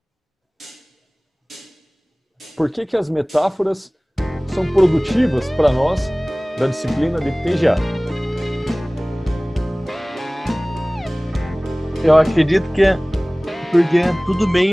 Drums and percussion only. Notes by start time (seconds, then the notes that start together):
0.60 closed hi-hat
1.50 closed hi-hat
2.40 closed hi-hat
3.29 closed hi-hat
4.18 kick, ride
4.48 ride
4.78 ride
5.08 snare, ride
5.38 ride
5.67 kick, snare, ride
5.97 kick, ride
6.28 ride
6.57 ride
6.88 snare, ride
7.17 ride
7.47 snare, ride
7.77 kick, ride
8.07 ride
8.37 ride
8.67 snare, ride
8.97 ride
9.26 kick, ride
9.56 kick, ride
9.86 ride
10.17 ride
10.46 snare, ride
10.76 ride
11.06 ride
11.35 kick, ride
11.65 ride
11.95 ride
12.25 snare, ride
12.55 ride
12.84 kick, ride
13.14 kick, ride
13.44 ride
13.73 ride
14.03 snare, ride
14.33 ride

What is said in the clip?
Por que, que as metáforas são produtivas para nós da disciplina de TGA? Eu acredito que é porque é tudo bem